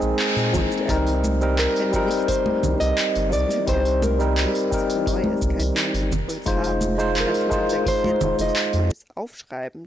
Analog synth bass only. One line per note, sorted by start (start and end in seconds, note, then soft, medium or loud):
0.02 0.13 A#1 loud
0.37 0.56 A#2 medium
0.54 0.66 A#1 medium
0.89 1.67 C2 loud
2.64 2.75 C2 medium
2.81 2.93 C2 loud
3.16 3.35 G1 loud
3.33 3.45 C2 medium
3.68 4.46 C2 loud
5.42 5.54 C2 medium
5.59 5.71 C2 loud
5.94 6.14 G1 loud
6.12 6.24 F1 medium
6.47 7.25 F1 loud
8.22 8.33 F1 medium
8.39 8.51 F1 loud
8.74 8.91 F2 medium